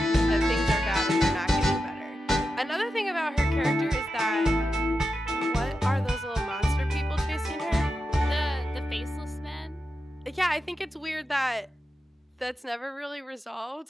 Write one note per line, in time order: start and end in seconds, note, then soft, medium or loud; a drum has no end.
0.00 0.11 D4 medium
0.00 1.20 E4 medium
0.00 0.43 A4 medium
0.00 1.21 A4 medium
0.00 0.14 B4 medium
0.14 1.00 A1 loud
0.14 0.30 E3 medium
0.14 0.31 B3 medium
0.14 1.21 B3 medium
0.14 0.31 E4 medium
0.14 muted clean electric guitar stroke loud
0.14 kick medium
0.14 snare medium
0.14 low agogo medium
0.14 maracas medium
0.28 0.40 G4 medium
0.41 0.59 B3 soft
0.41 0.57 E4 medium
0.41 0.67 A4 medium
0.41 0.94 C#5 loud
0.41 maracas medium
0.56 snare soft
0.67 0.81 A4 medium
0.67 kick medium
0.67 snare medium
0.67 low agogo medium
0.67 maracas medium
0.83 0.95 B4 medium
0.94 1.13 B3 soft
0.94 1.11 E4 medium
0.94 1.08 A4 medium
0.94 1.07 B4 loud
0.94 snare soft
0.94 maracas medium
1.09 1.22 A4 medium
1.09 snare medium
1.09 low agogo medium
1.21 1.32 G1 medium
1.21 1.31 B3 medium
1.21 3.36 B3 medium
1.21 1.31 D4 loud
1.21 1.31 D4 medium
1.21 3.37 D4 medium
1.21 1.31 G4 medium
1.21 3.36 G4 medium
1.21 1.28 B4 loud
1.21 1.31 B4 medium
1.21 kick medium
1.21 snare medium
1.21 low agogo medium
1.21 maracas loud
1.48 1.59 G1 loud
1.48 1.58 B3 medium
1.48 1.58 D4 loud
1.48 1.58 D4 medium
1.48 1.58 G4 loud
1.48 1.58 G4 medium
1.48 1.55 B4 loud
1.48 1.58 B4 medium
1.48 kick medium
1.48 snare medium
1.48 low agogo loud
1.48 maracas loud
1.61 1.72 G1 medium
1.61 1.72 B3 medium
1.61 1.72 D4 medium
1.61 1.71 D4 medium
1.61 1.71 G4 medium
1.61 1.72 G4 loud
1.61 1.71 B4 loud
1.61 1.69 B4 loud
1.61 kick medium
1.61 snare medium
1.61 low agogo loud
1.61 maracas loud
2.29 2.40 G1 loud
2.29 2.39 B3 loud
2.29 2.38 D4 loud
2.29 2.39 D4 medium
2.29 2.38 G4 medium
2.29 2.36 B4 medium
2.29 2.38 B4 medium
2.29 kick medium
2.29 snare medium
2.29 low agogo loud
2.29 maracas loud
3.37 3.59 D2 loud
3.37 3.54 E3 medium
3.37 3.55 A3 medium
3.37 3.55 E4 medium
3.37 3.51 A4 medium
3.37 kick medium
3.37 maracas medium
3.51 3.64 B4 medium
3.64 3.86 D3 medium
3.64 3.82 A3 soft
3.64 3.81 E4 medium
3.64 3.78 A4 medium
3.64 cross-stick medium
3.64 closed hi-hat soft
3.64 low agogo medium
3.64 maracas medium
3.80 3.92 G4 medium
3.91 4.06 A4 medium
3.91 kick medium
3.91 maracas medium
4.07 4.19 E4 medium
4.18 4.37 A3 soft
4.18 4.35 E4 medium
4.18 4.33 A4 medium
4.18 cross-stick medium
4.18 closed hi-hat medium
4.18 low agogo medium
4.18 maracas medium
4.34 4.46 B4 medium
4.45 5.32 A1 loud
4.45 4.63 E3 medium
4.45 4.63 B3 medium
4.45 4.63 E4 medium
4.45 4.60 A4 medium
4.45 kick medium
4.45 cross-stick medium
4.45 low agogo medium
4.45 maracas medium
4.60 4.73 G4 medium
4.72 4.91 B3 soft
4.72 4.89 E4 medium
4.72 4.99 A4 medium
4.72 closed hi-hat soft
4.72 maracas medium
5.00 5.13 A4 medium
5.00 kick medium
5.00 cross-stick medium
5.00 low agogo medium
5.00 maracas medium
5.13 5.26 B4 medium
5.27 5.46 B3 soft
5.27 5.44 E4 medium
5.27 5.40 A4 medium
5.27 closed hi-hat soft
5.27 maracas medium
5.41 5.54 A4 medium
5.41 cross-stick medium
5.41 low agogo medium
5.54 5.76 G1 medium
5.54 5.72 B3 medium
5.54 5.72 D4 medium
5.54 5.73 G4 medium
5.54 muted clean electric guitar stroke medium
5.54 kick medium
5.54 maracas medium
5.82 6.04 G2 medium
5.82 6.00 D4 soft
5.82 5.99 G4 soft
5.82 muted clean electric guitar stroke medium
5.82 cross-stick medium
5.82 closed hi-hat soft
5.82 low agogo medium
5.82 maracas medium
6.08 6.35 B4 medium
6.08 kick medium
6.08 maracas medium
6.35 6.50 G4 medium
6.35 6.53 G4 medium
6.35 kick medium
6.35 closed hi-hat soft
6.35 low agogo medium
6.35 maracas medium
6.51 6.63 B4 medium
6.63 7.50 D2 loud
6.63 6.77 D5 medium
6.63 kick medium
6.63 cross-stick medium
6.63 low agogo medium
6.63 maracas medium
6.77 6.90 G4 medium
6.90 7.09 D4 soft
6.90 7.08 G4 medium
6.90 7.16 B4 medium
6.90 closed hi-hat soft
6.90 maracas medium
7.17 7.31 G4 medium
7.17 kick medium
7.17 cross-stick medium
7.17 low agogo medium
7.17 maracas medium
7.32 7.45 A4 medium
7.45 7.63 D4 soft
7.45 7.62 G4 soft
7.45 7.71 B4 medium
7.45 closed hi-hat soft
7.45 maracas medium
7.60 cross-stick medium
7.60 low agogo medium
7.68 8.09 A3 medium
7.68 7.87 D4 medium
7.72 7.88 D2 medium
7.72 7.79 F#4 medium
7.72 kick medium
7.72 snare medium
7.72 low agogo medium
7.72 maracas medium
7.77 8.19 D4 medium
7.77 7.92 A4 medium
7.84 8.26 F#4 medium
7.84 7.94 D5 medium
8.09 12.55 A3 medium
8.09 12.55 D4 medium
8.09 maracas medium
8.13 12.55 D2 medium
8.13 12.59 F#4 medium
8.13 kick medium
8.13 crash medium
8.13 low agogo medium
8.19 12.65 D4 medium
8.19 12.63 A4 medium
8.25 12.72 F#4 medium
8.25 12.67 D5 medium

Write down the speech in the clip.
that things are bad and they're not getting better. Another thing about her character is that what are those little monster people chasing her? The the faceless men? Yeah, I think it's weird that that's never really resolved.